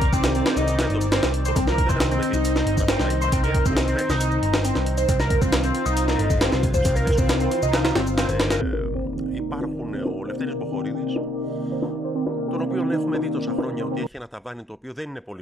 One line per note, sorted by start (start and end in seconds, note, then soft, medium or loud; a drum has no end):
0.00 8.58 D#3 medium
0.00 8.58 C4 medium
0.00 0.12 A#4 medium
0.00 1.55 D5 medium
0.00 kick medium
0.00 closed hi-hat medium
0.13 0.40 C2 medium
0.13 0.22 C4 loud
0.13 kick loud
0.13 shaker medium
0.24 snare loud
0.24 closed hi-hat medium
0.24 shaker medium
0.35 0.56 C4 medium
0.35 closed hi-hat soft
0.35 shaker soft
0.46 snare loud
0.46 closed hi-hat medium
0.57 0.84 C2 medium
0.57 1.00 D#4 medium
0.57 closed hi-hat soft
0.57 shaker medium
0.68 closed hi-hat medium
0.68 shaker medium
0.79 snare loud
0.79 closed hi-hat medium
0.79 shaker soft
0.90 1.17 G1 medium
0.90 closed hi-hat soft
1.01 closed hi-hat medium
1.01 shaker medium
1.12 1.23 C4 medium
1.12 snare loud
1.12 closed hi-hat medium
1.12 shaker medium
1.23 1.50 C2 medium
1.23 snare loud
1.23 closed hi-hat medium
1.23 shaker soft
1.34 closed hi-hat medium
1.45 1.51 C5 medium
1.45 closed hi-hat soft
1.45 shaker medium
1.56 1.83 C2 loud
1.56 1.62 C4 medium
1.56 5.08 D#4 medium
1.56 kick loud
1.56 closed hi-hat medium
1.56 shaker medium
1.67 1.88 A#4 medium
1.67 snare soft
1.67 shaker soft
1.78 kick medium
1.78 closed hi-hat medium
1.89 2.16 C2 medium
1.89 1.98 C4 loud
1.89 kick medium
1.89 shaker medium
2.00 snare loud
2.00 closed hi-hat medium
2.00 shaker soft
2.11 2.32 C4 medium
2.11 closed hi-hat soft
2.11 shaker soft
2.23 closed hi-hat medium
2.33 2.60 C2 medium
2.33 2.76 D#4 medium
2.33 shaker medium
2.44 closed hi-hat medium
2.44 shaker soft
2.56 snare soft
2.56 shaker soft
2.66 2.93 G1 medium
2.66 closed hi-hat medium
2.77 kick medium
2.77 shaker medium
2.88 2.99 C4 medium
2.88 snare loud
2.88 closed hi-hat medium
2.88 shaker soft
2.99 3.27 C2 medium
2.99 snare medium
2.99 shaker soft
3.10 closed hi-hat medium
3.21 3.27 C5 medium
3.21 shaker medium
3.32 3.59 C2 loud
3.32 3.38 C4 medium
3.32 kick loud
3.32 closed hi-hat medium
3.32 shaker medium
3.44 3.65 A#4 medium
3.44 closed hi-hat soft
3.44 shaker soft
3.55 kick loud
3.55 closed hi-hat medium
3.66 3.93 C2 loud
3.66 3.75 C4 loud
3.66 kick loud
3.66 shaker medium
3.77 snare loud
3.77 closed hi-hat medium
3.77 shaker soft
3.88 4.09 C4 medium
3.88 closed hi-hat soft
3.88 shaker soft
3.99 closed hi-hat medium
4.10 4.37 C2 medium
4.10 4.53 D#4 medium
4.10 snare soft
4.10 shaker medium
4.20 closed hi-hat medium
4.20 shaker medium
4.31 shaker soft
4.43 4.70 G1 medium
4.43 closed hi-hat medium
4.54 snare loud
4.54 shaker medium
4.64 4.75 C4 medium
4.64 closed hi-hat medium
4.64 shaker medium
4.75 5.03 C2 medium
4.75 snare soft
4.75 shaker soft
4.86 closed hi-hat medium
4.97 5.03 C5 medium
4.97 closed hi-hat soft
4.97 shaker medium
5.09 5.36 C2 loud
5.09 5.15 C4 medium
5.09 8.61 F4 medium
5.09 kick loud
5.09 closed hi-hat medium
5.09 shaker medium
5.20 5.41 A#4 medium
5.20 snare soft
5.20 shaker soft
5.30 kick medium
5.30 closed hi-hat medium
5.41 5.69 C2 medium
5.41 5.51 C4 loud
5.41 kick medium
5.41 shaker medium
5.53 snare loud
5.53 closed hi-hat medium
5.53 shaker medium
5.64 5.85 C4 medium
5.64 closed hi-hat soft
5.64 shaker soft
5.75 closed hi-hat medium
5.86 6.13 C2 medium
5.86 6.29 D#4 medium
5.86 shaker medium
5.97 closed hi-hat medium
5.97 shaker soft
6.08 snare soft
6.08 shaker soft
6.19 6.46 G1 medium
6.19 closed hi-hat medium
6.30 kick loud
6.30 shaker medium
6.41 6.52 C4 medium
6.41 snare loud
6.41 closed hi-hat medium
6.41 shaker medium
6.52 6.79 C2 loud
6.52 snare medium
6.52 shaker soft
6.63 kick medium
6.63 closed hi-hat medium
6.74 6.80 C5 medium
6.74 kick medium
6.74 shaker medium
6.85 7.12 C2 loud
6.85 6.91 C4 medium
6.85 kick loud
6.85 closed hi-hat medium
6.85 shaker medium
6.96 7.17 A#4 medium
6.96 closed hi-hat soft
6.96 shaker soft
7.07 kick medium
7.07 closed hi-hat medium
7.18 7.45 C2 loud
7.18 7.28 C4 loud
7.18 kick loud
7.18 shaker medium
7.29 snare loud
7.29 closed hi-hat medium
7.29 shaker medium
7.40 7.61 C4 medium
7.40 closed hi-hat soft
7.40 shaker soft
7.51 closed hi-hat medium
7.62 7.90 C2 loud
7.62 7.95 D#4 medium
7.62 shaker medium
7.73 snare loud
7.73 closed hi-hat medium
7.73 shaker medium
7.85 snare loud
7.85 closed hi-hat medium
7.85 shaker soft
7.95 8.23 G1 medium
7.95 8.06 C4 medium
7.95 snare loud
7.95 closed hi-hat medium
8.07 shaker medium
8.17 8.27 C4 medium
8.17 snare loud
8.17 closed hi-hat medium
8.17 shaker medium
8.29 8.56 G1 loud
8.29 closed hi-hat soft
8.29 shaker soft
8.40 snare loud
8.40 closed hi-hat medium
8.50 8.61 A#4 medium
8.50 snare loud
8.50 closed hi-hat medium
8.50 shaker medium
8.62 14.07 C3 medium
8.62 14.07 D#3 medium
8.62 14.07 A#3 medium
8.62 8.67 C4 medium
8.62 14.07 D5 medium
8.62 closed hi-hat medium
8.62 impact medium
8.73 8.94 A#4 medium
8.73 snare soft
8.84 closed hi-hat medium
8.95 9.04 C4 loud
9.06 closed hi-hat medium
9.17 9.38 C4 medium
9.17 closed hi-hat soft
9.28 closed hi-hat medium
9.39 9.82 D#4 medium
9.50 closed hi-hat medium
9.61 snare soft
9.72 closed hi-hat medium
9.94 10.05 C4 medium
9.94 closed hi-hat medium
10.05 snare medium
10.16 closed hi-hat medium
10.28 10.33 C5 medium
10.39 10.44 C4 medium
10.39 closed hi-hat medium
10.50 10.71 A#4 medium
10.50 closed hi-hat soft
10.60 closed hi-hat medium
10.72 10.81 C4 loud
10.83 closed hi-hat medium
10.94 11.15 C4 medium
10.94 closed hi-hat soft
11.05 closed hi-hat medium
11.16 11.59 D#4 medium
11.16 snare soft
11.27 closed hi-hat medium
11.49 closed hi-hat medium
11.71 11.82 C4 medium
11.71 closed hi-hat medium
11.82 snare soft
11.93 closed hi-hat medium
12.04 12.10 C5 medium
12.04 closed hi-hat soft
12.15 12.21 C4 medium
12.15 closed hi-hat medium
12.26 12.47 A#4 medium
12.26 snare soft
12.37 closed hi-hat medium
12.48 12.57 C4 loud
12.60 closed hi-hat medium
12.70 12.91 C4 medium
12.70 closed hi-hat soft
12.81 closed hi-hat medium
12.92 13.35 D#4 medium
13.03 closed hi-hat medium
13.14 snare soft
13.25 closed hi-hat medium
13.47 13.58 C4 medium
13.47 closed hi-hat medium
13.58 snare medium
13.69 closed hi-hat medium
13.80 13.86 C5 medium
13.91 13.97 C4 medium
13.91 closed hi-hat medium
14.02 14.07 A#4 medium
14.02 closed hi-hat soft